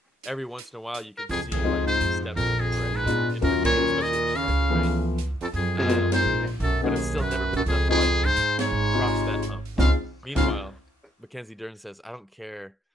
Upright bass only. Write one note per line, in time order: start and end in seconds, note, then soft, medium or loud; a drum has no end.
1.29 1.96 C#2 medium
2.00 2.33 F2 medium
2.36 3.03 A#1 medium
3.06 3.39 A#2 medium
3.42 4.44 D#2 medium
4.47 5.37 C#2 medium
5.41 muted upright bass stroke soft
5.53 6.20 F#2 medium
6.24 6.57 A#1 medium
6.60 7.49 B1 medium
7.52 7.65 B1 medium
7.66 8.33 C#2 medium
8.37 8.70 G#2 medium
8.71 9.74 G#1 medium
9.78 9.91 C#2 medium
10.36 10.48 C#2 loud